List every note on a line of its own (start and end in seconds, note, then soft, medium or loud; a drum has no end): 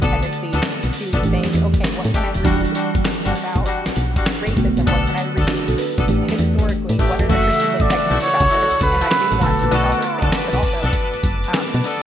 0.00 0.24 B1 medium
0.00 1.20 D3 medium
0.00 1.20 A3 medium
0.00 1.21 B3 medium
0.00 0.18 B3 medium
0.00 0.19 D4 medium
0.00 1.21 F#4 medium
0.00 0.19 A4 loud
0.00 kick loud
0.00 closed hi-hat medium
0.22 closed hi-hat medium
0.33 closed hi-hat medium
0.53 0.60 D2 medium
0.53 0.61 B3 medium
0.53 0.61 D4 medium
0.53 0.61 A4 medium
0.53 closed hi-hat medium
0.63 snare loud
0.63 clap medium
0.63 closed hi-hat medium
0.83 0.91 B1 medium
0.83 closed hi-hat soft
0.93 open hi-hat medium
1.13 1.21 B1 medium
1.13 1.21 B3 medium
1.13 1.21 D4 medium
1.13 1.22 A4 medium
1.13 kick medium
1.13 closed hi-hat medium
1.22 1.38 A1 medium
1.22 2.42 E3 medium
1.22 2.42 A3 medium
1.22 2.42 D4 medium
1.22 2.43 G4 medium
1.22 closed hi-hat medium
1.43 1.48 E2 medium
1.43 snare medium
1.43 closed hi-hat soft
1.53 1.76 E2 medium
1.53 closed hi-hat medium
1.74 kick loud
1.74 closed hi-hat medium
1.84 snare loud
1.84 clap medium
1.84 closed hi-hat medium
2.04 2.12 A2 medium
2.04 closed hi-hat medium
2.14 2.30 A3 medium
2.14 2.31 D4 medium
2.14 2.31 G4 medium
2.14 kick medium
2.14 closed hi-hat medium
2.34 2.42 D#1 medium
2.34 closed hi-hat medium
2.43 2.67 E1 loud
2.43 4.52 E3 medium
2.43 4.52 G3 medium
2.43 2.61 G3 medium
2.43 2.61 D4 medium
2.43 4.53 D4 medium
2.43 2.61 F#4 loud
2.43 4.53 F#4 medium
2.43 kick loud
2.43 closed hi-hat medium
2.65 closed hi-hat medium
2.74 2.91 G3 medium
2.74 2.91 D4 medium
2.74 2.91 F#4 medium
2.74 closed hi-hat medium
2.95 3.02 F#1 medium
2.95 kick medium
2.95 closed hi-hat medium
3.05 snare loud
3.05 clap medium
3.05 closed hi-hat medium
3.25 3.33 G1 medium
3.25 3.33 G3 medium
3.25 3.33 D4 medium
3.25 3.34 F#4 medium
3.25 closed hi-hat medium
3.35 open hi-hat medium
3.55 3.63 B1 medium
3.55 kick loud
3.55 closed hi-hat medium
3.65 3.82 G3 medium
3.65 3.82 D4 medium
3.65 3.82 F#4 medium
3.65 closed hi-hat medium
3.86 3.91 B1 soft
3.86 snare medium
3.86 closed hi-hat soft
3.96 4.18 B1 medium
3.96 closed hi-hat medium
4.16 4.24 G3 medium
4.16 4.24 D4 medium
4.16 4.25 F#4 medium
4.16 kick medium
4.16 closed hi-hat medium
4.26 snare loud
4.26 clap medium
4.26 closed hi-hat medium
4.47 4.54 G1 medium
4.47 closed hi-hat medium
4.56 4.71 B1 medium
4.56 6.05 D3 medium
4.56 6.05 A3 medium
4.56 6.05 B3 medium
4.56 5.46 F#4 medium
4.56 kick medium
4.56 closed hi-hat medium
4.77 4.84 A#1 medium
4.77 closed hi-hat soft
4.86 5.09 B1 loud
4.86 5.03 B3 loud
4.86 5.03 D4 medium
4.86 5.03 A4 loud
4.86 kick loud
4.86 closed hi-hat medium
5.07 closed hi-hat soft
5.17 closed hi-hat medium
5.37 5.45 D2 medium
5.37 5.45 B3 medium
5.37 5.46 D4 medium
5.37 5.46 A4 medium
5.37 kick medium
5.37 closed hi-hat medium
5.48 5.67 D4 medium
5.48 5.67 F#4 medium
5.48 snare loud
5.48 clap medium
5.48 closed hi-hat medium
5.68 5.75 B1 medium
5.68 5.78 F#4 medium
5.68 5.77 A4 medium
5.68 closed hi-hat medium
5.78 5.97 B4 medium
5.78 open hi-hat medium
5.98 6.05 B1 medium
5.98 6.06 B3 medium
5.98 6.06 D4 medium
5.98 6.06 A4 medium
5.98 6.27 B4 medium
5.98 6.27 D5 medium
5.98 kick loud
5.98 closed hi-hat medium
6.07 6.23 A1 loud
6.07 7.26 E3 medium
6.07 7.27 A3 medium
6.07 7.27 D4 medium
6.07 6.68 G4 medium
6.07 closed hi-hat medium
6.29 6.33 E2 soft
6.29 snare medium
6.29 closed hi-hat soft
6.39 6.61 E2 loud
6.39 closed hi-hat medium
6.59 kick medium
6.59 closed hi-hat medium
6.69 kick soft
6.69 closed hi-hat medium
6.89 6.97 A2 medium
6.89 6.98 B4 medium
6.89 6.99 D5 medium
6.89 closed hi-hat medium
6.99 7.14 A1 medium
6.99 7.15 A3 medium
6.99 7.15 D4 medium
6.99 7.15 G4 medium
6.99 7.19 G4 medium
6.99 7.18 B4 medium
6.99 kick medium
6.99 open hi-hat medium
7.19 7.27 F1 medium
7.19 7.29 F#4 medium
7.19 7.48 A4 medium
7.19 kick medium
7.19 closed hi-hat soft
7.28 7.51 F#1 loud
7.28 9.38 C#3 medium
7.28 9.37 E3 medium
7.28 9.37 A3 medium
7.28 7.45 A3 medium
7.28 7.46 E4 medium
7.28 7.46 F#4 loud
7.28 9.38 F#4 medium
7.28 9.39 A4 medium
7.28 7.83 E5 loud
7.28 9.39 F#5 medium
7.28 9.39 E6 medium
7.28 kick loud
7.28 closed hi-hat medium
7.28 crash medium
7.50 closed hi-hat medium
7.59 7.76 A3 medium
7.59 7.76 E4 medium
7.59 7.76 F#4 medium
7.59 closed hi-hat medium
7.80 7.87 A1 medium
7.80 8.21 D5 medium
7.80 kick medium
7.80 closed hi-hat medium
7.90 snare loud
7.90 clap medium
7.90 closed hi-hat medium
8.10 8.18 B1 medium
8.10 8.18 A3 medium
8.10 8.18 E4 medium
8.10 8.18 F#4 medium
8.10 closed hi-hat soft
8.20 8.78 C#5 loud
8.20 open hi-hat medium
8.40 8.48 C#2 medium
8.40 kick loud
8.40 closed hi-hat medium
8.50 8.67 A3 medium
8.50 8.67 E4 medium
8.50 8.67 F#4 medium
8.50 closed hi-hat medium
8.71 8.75 C#2 soft
8.71 closed hi-hat soft
8.81 9.03 C#2 medium
8.81 9.45 B4 loud
8.81 kick medium
8.81 closed hi-hat medium
9.01 9.09 A3 medium
9.01 9.09 E4 medium
9.01 9.09 F#4 medium
9.01 closed hi-hat medium
9.11 snare loud
9.11 clap medium
9.11 closed hi-hat medium
9.32 9.39 A1 medium
9.32 closed hi-hat medium
9.40 9.56 B1 loud
9.40 11.79 D3 medium
9.40 11.80 A3 medium
9.40 11.80 B3 medium
9.40 11.81 F#4 medium
9.40 9.73 A4 medium
9.40 12.02 B4 medium
9.40 12.02 A5 medium
9.40 12.02 D6 medium
9.40 kick medium
9.40 open hi-hat medium
9.62 9.69 A#1 medium
9.62 closed hi-hat medium
9.71 9.94 B1 loud
9.71 9.88 B3 medium
9.71 9.88 D4 medium
9.71 10.29 F#4 medium
9.71 9.88 A4 loud
9.71 closed hi-hat medium
9.92 closed hi-hat soft
10.02 closed hi-hat medium
10.22 10.30 D2 medium
10.22 10.30 B3 medium
10.22 10.30 D4 medium
10.22 10.31 A4 medium
10.22 kick medium
10.22 closed hi-hat medium
10.32 snare loud
10.32 clap medium
10.32 closed hi-hat medium
10.53 10.60 B1 medium
10.53 closed hi-hat medium
10.63 kick medium
10.63 open hi-hat medium
10.82 10.91 B1 medium
10.82 10.91 B3 medium
10.82 10.91 D4 medium
10.82 10.91 A4 medium
10.82 closed hi-hat medium
10.93 kick medium
10.93 closed hi-hat medium
11.13 11.18 F#1 soft
11.13 closed hi-hat soft
11.23 11.45 F#1 medium
11.23 kick medium
11.23 closed hi-hat medium
11.44 closed hi-hat medium
11.54 snare loud
11.54 clap medium
11.54 closed hi-hat medium
11.74 11.81 B2 medium
11.74 closed hi-hat medium
11.83 12.00 B3 medium
11.83 12.00 D4 medium
11.83 12.00 A4 medium
11.83 open hi-hat medium